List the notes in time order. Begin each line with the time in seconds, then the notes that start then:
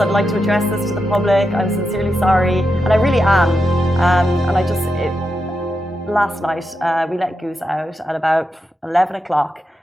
Already playing: G#1 F3 G#3 C4 G#4 A#4 C5
1.91 F1 F3 C4 F4 C5
2.09 C5
2.23 D#5
2.41 G5
2.57 G#5